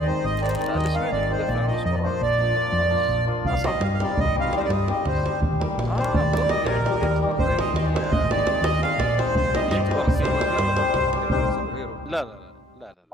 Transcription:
Already playing: D#2
0.06 D#3 G#3 C4 D#4 C5
0.24 G#1 D#5
0.40 D#3 G#3 C4 D#4 D5
0.48 C5
0.55 D#3 G#3 D5
0.60 C4 D#4
0.75 D#2 D#5
0.94 D#3 G#3 C4 D#4 F5
1.12 G#1 D5
1.30 D#3 G#3 C4 D#4 C5
1.47 A#1 D5
1.67 F3 A#3 D4 F4 D#5
1.85 F2 D#5
1.94 D5
2.04 F3 A#3 D4 F4 C5
2.21 A#1 D5
2.38 F3 A#3 D4 F4
2.55 F3 A#3 D4 F4
2.72 F2
2.90 F3 A#3 D4 F4
3.08 A#1
3.26 F3 A#3 D4 F4
3.45 C2 F5, davul low
3.64 G3 C4 D#4 G4 D#5, davul high
3.73 davul high
3.80 G2 F5, davul high
3.94 F5
4.00 G3 C4 D#4 G4 D5, davul high
4.09 davul high
4.17 C2 D#5, davul low
4.28 davul high
4.36 G3 C4 D#4 G4
4.40 F5
4.45 davul high
4.53 G3 C4 D#4 G4, davul high
4.57 C5 D5
4.65 D5
4.69 G2 D#5, davul high
4.79 davul high
4.88 G3 C4 D#4 G4 D#5, davul high
5.05 D2 C5, davul high, davul low
5.23 G3 C4 D#4 G4, davul high
5.35 davul high
5.42 D#2, davul low
5.59 G3 A#3 D#4 G4, davul high
5.71 davul high
5.78 A#1, davul high
5.97 G3 A#3 D#4 G4 C5, davul high
6.06 davul high
6.14 D#2 D5, davul low
6.24 davul high
6.32 G3 A#3 D#4 G4 D5, davul high
6.42 davul high
6.49 G3 A#3 D#4 G4 D#5, davul high
6.65 A#1 A#4, davul high
6.85 G3 A#3 D#4 G4, davul high
7.02 D#2, davul high, davul low
7.22 G3 A#3 D#4 G4
7.31 davul high
7.38 G#1 C5, davul low
7.58 G#3 C4 D#4 G#4 D#5, davul high
7.68 davul high
7.74 D#2 D#5, davul high
7.85 D5
7.93 G#3 C4 D#4 G#4 C5, davul high
8.04 davul high
8.11 G#1 D#5, davul low
8.21 davul high
8.29 G#3 C4 D#4 G#4 D5, davul high
8.39 davul high
8.45 G#3 C4 D#4 G#4, davul high
8.62 D#2 D#5, davul high
8.74 davul high
8.82 G#3 C4 D#4 G#4 F5, davul high
8.98 A#1 D5, davul high, davul low
9.18 G#3 C4 D#4 G#4 C5, davul high
9.27 davul high
9.35 C2 C5, davul low
9.45 davul high
9.54 G3 C4 D#4 G4 D#5, davul high
9.63 davul high
9.70 G2 D#5, davul high
9.80 D5, davul high
9.90 G3 C4 D#4 G4 C5, davul high
10.07 C2 C5, davul low
10.14 D5, davul high
10.22 G3 C5, davul high
10.26 C4 D#4 G4
10.33 davul high
10.41 G3 C4 D#4 G4, davul high
10.59 G2, davul high
10.68 davul high
10.77 G3 C4 D#4 G4, davul high
10.86 davul high
10.94 C2, davul high, davul low
11.04 davul high
11.13 G3 C4 D#4 G4, davul high
11.22 davul high
11.30 C2 G3 C4 D#4 G4 C5, davul low

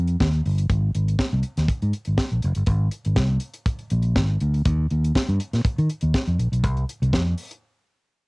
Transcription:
Already playing: F2
0.08 closed hi-hat
0.21 D#2, kick, snare
0.34 closed hi-hat
0.46 G1, open hi-hat
0.58 closed hi-hat
0.70 G#1, kick, closed hi-hat
0.95 G#1, closed hi-hat
1.08 closed hi-hat
1.19 kick, snare
1.33 C2
1.43 closed hi-hat
1.57 D#2, snare, closed hi-hat
1.68 muted fingered electric bass stroke, kick, closed hi-hat
1.82 G#2, closed hi-hat
1.93 closed hi-hat
2.05 G#1, closed hi-hat
2.17 kick, snare
2.30 A#1, closed hi-hat
2.42 F#1, closed hi-hat
2.55 G1, closed hi-hat
2.66 G#1, kick, closed hi-hat
2.91 closed hi-hat
3.05 G#1, closed hi-hat
3.16 C2, kick, snare
3.40 closed hi-hat
3.54 closed hi-hat
3.66 kick, closed hi-hat
3.79 closed hi-hat
3.90 A#1, closed hi-hat
4.02 closed hi-hat
4.16 G#1, kick, snare
4.40 D2, closed hi-hat
4.54 closed hi-hat
4.65 D#2, kick, closed hi-hat
4.90 D#2, closed hi-hat
5.04 closed hi-hat
5.15 kick, snare
5.29 G2, closed hi-hat
5.40 closed hi-hat
5.53 A#2, snare, closed hi-hat
5.65 muted fingered electric bass stroke, kick, closed hi-hat
5.78 D#3, closed hi-hat
5.89 closed hi-hat
6.01 D#2, closed hi-hat
6.14 kick, snare
6.27 F2, closed hi-hat
6.39 A#1, closed hi-hat
6.52 B1, closed hi-hat
6.64 C2, kick, closed hi-hat
6.77 closed hi-hat
6.89 closed hi-hat
7.02 C2, closed hi-hat
7.13 F2, kick, snare
7.38 open hi-hat
7.51 closed hi-hat

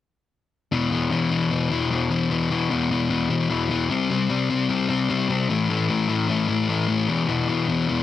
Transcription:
0.72 E2 B2 E3
0.91 E2 B2 E3
1.11 E2 B2 E3
1.31 E2 B2 E3
1.50 E2 B2 E3
1.70 E2 B2 E3
1.91 E2 B2 E3
2.10 E2 B2 E3
2.30 E2 B2 E3
2.50 E2 B2 E3
2.70 E2 B2 E3
2.91 E2 B2 E3
3.09 E2 B2 E3
3.29 E2 B2 E3
3.50 E2 B2 E3
3.69 E2 B2 E3
3.90 C3 G3 C4
4.10 C3 G3 C4
4.29 C3 G3 C4
4.50 C3 G3 C4
4.69 C3 G3 C4
4.89 C3 G3 C4
5.09 C3 G3 C4
5.29 C3 G3 C4
5.49 A2 E3 A3
5.70 A2 E3 A3
5.89 A2 E3 A3
6.08 A2 E3 A3
6.29 A2 E3 A3
6.48 A2 E3 A3
6.69 A2 E3 A3
6.88 A2 E3 A3
7.08 E2 B2 E3
7.28 E2 B2 E3
7.48 E2 B2 E3
7.68 E2 B2 E3
7.88 E2 B2 E3

